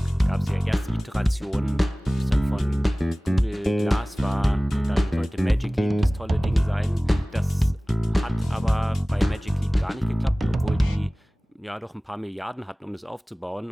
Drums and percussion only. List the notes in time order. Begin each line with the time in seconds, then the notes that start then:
0.08 closed hi-hat
0.20 kick, closed hi-hat
0.34 closed hi-hat
0.47 closed hi-hat
0.61 closed hi-hat
0.73 kick, snare, clap
1.00 closed hi-hat
1.14 closed hi-hat
1.26 kick, closed hi-hat
1.41 snare
1.53 closed hi-hat
1.68 closed hi-hat
1.79 kick, snare, clap
2.05 open hi-hat
2.20 closed hi-hat
2.32 kick, closed hi-hat
2.59 closed hi-hat
2.72 closed hi-hat
2.85 kick, snare, clap
2.98 closed hi-hat
3.11 closed hi-hat
3.26 closed hi-hat
3.38 kick, closed hi-hat
3.52 snare, closed hi-hat
3.64 closed hi-hat
3.79 closed hi-hat
3.91 kick, snare, clap
4.17 open hi-hat
4.31 closed hi-hat
4.44 kick, closed hi-hat
4.71 closed hi-hat
4.85 closed hi-hat
4.97 kick, snare, clap
5.24 closed hi-hat
5.38 closed hi-hat
5.50 kick, high tom
5.64 high tom
5.90 mid tom
6.03 kick, mid tom
6.29 floor tom
6.44 floor tom
6.56 kick, closed hi-hat
6.83 closed hi-hat
6.97 closed hi-hat
7.09 kick, snare, clap
7.35 closed hi-hat
7.50 closed hi-hat
7.62 kick, closed hi-hat
7.89 closed hi-hat
8.03 closed hi-hat
8.15 kick, snare, clap
8.41 open hi-hat
8.56 closed hi-hat
8.68 kick, closed hi-hat
8.82 closed hi-hat
8.95 closed hi-hat
9.09 closed hi-hat
9.21 kick, snare, clap
9.35 closed hi-hat
9.48 closed hi-hat
9.62 closed hi-hat
9.74 kick, snare
9.89 snare
10.27 kick, mid tom
10.41 mid tom
10.54 floor tom
10.68 floor tom
10.80 kick, crash